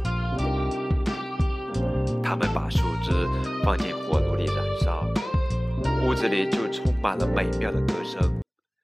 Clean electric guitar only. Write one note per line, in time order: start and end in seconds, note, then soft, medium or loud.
0.05 0.38 F4 medium
0.39 1.02 G4 medium
1.08 2.43 G4 medium
2.44 2.53 A4 medium
2.78 3.11 A#4 medium
3.12 3.45 C5 loud
3.46 3.80 D#5 loud
3.80 4.44 D5 loud
4.48 5.17 D5 loud
5.17 5.85 C5 medium
5.85 6.19 A#4 loud
6.20 6.83 G4 medium